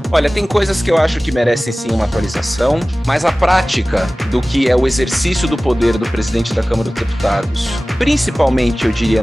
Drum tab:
CC |----------------|x---------------|----------------|----------------|
HH |xxoxxxoxxxox----|xxoxxxoxxxoxxxox|xxoxxxoxxxoxxxox|xxoxxxoxxxoxxxox|
CP |----------------|----x-------x---|----x-------x---|----x-------x---|
T2 |----o----o------|--o----o----o---|-o----o----o----|o----o----o----o|
BD |o---o---o-------|o---o---o---o---|o---o---o---o---|o---o---o---o---|

CC |----------------|
HH |xxoxxxoxxxoxxxox|
CP |----x-------x---|
T2 |----o----o----o-|
BD |o---o---o---o---|